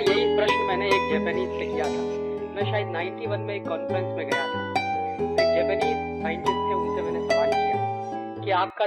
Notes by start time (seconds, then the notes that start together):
Already playing: E3 G#3
0.06 E2 D4 G#4
0.47 D4 B4
0.70 E2
0.91 B4
1.10 G#3
1.33 E2 G#4
1.73 B3
1.84 D4
1.95 E2
2.37 G#4
2.60 A2 G4
3.00 E4
3.25 A2
3.65 C#4
3.89 A2 G4
4.30 E4 B4
4.53 G2
4.75 G5
4.93 F#2
5.18 E2 G#4
5.38 E5
5.58 D4
5.81 E2 G5
6.20 G#3
6.44 E2 G#4 B5
6.83 D4
7.08 E2
7.30 E5
7.47 G#4
7.52 G5
7.73 A2 G4
8.12 E4
8.36 A2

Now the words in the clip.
यही प्रश्न मैंने एक जापानीज से किया था। मैं शायद 91 में एक कॉन्फ्रेंस में गया था। तो एक जैपनीज साइंटिस्ट थे, उनसे मैंने सवाल किया कि आपका